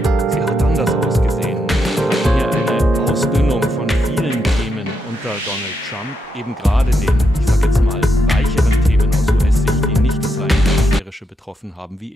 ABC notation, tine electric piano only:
X:1
M:4/4
L:1/16
Q:"Swing 16ths" 1/4=109
K:Gm
V:1 name="Tine electric piano"
[G,GABf]4- [G,GABf] z [G,GABc]6 z2 [G,GABc]2 | [B,F_Ac_d]2 z [B,FAce]6 z6 z | z16 | z16 |
z16 |]